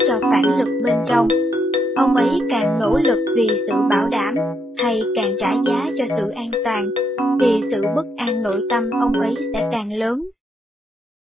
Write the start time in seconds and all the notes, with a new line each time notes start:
0.00 B4
0.22 B3 C#4
0.44 F#3 G#4
0.66 B4
0.87 E3 D#5
1.09 C#3 E4
1.30 B4
1.53 F#4
1.74 B4
1.96 B3 C#4
2.18 F#3 G#4
2.40 B4
2.61 E3 D#5
2.84 C#3 E4
3.05 B4
3.27 F#4
3.49 B4
3.71 B3 C#4
3.92 F#3 G#4
4.14 B4
4.35 E3 D#5
4.79 B4
5.01 F#4
5.23 B4
5.44 B3 C#4
5.66 F#3 G#4
5.88 B4
6.09 E3 D#5
6.53 B4
6.75 F#4
6.96 B4
7.18 B3 C#4
7.40 F#3 G#4
7.62 B4
7.83 E3 D#5
8.27 B4
8.49 F#4
8.70 B4
8.92 B3 C#4
9.14 F#3 G#4
9.36 B4
9.58 E3 D#5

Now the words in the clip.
cho phản lực bên trong. Ông ấy càng nỗ lực vì sự bảo đảm, hay càng trả giá cho sự an toàn, thì sự bất an nội tâm ông ấy sẽ càng lớn.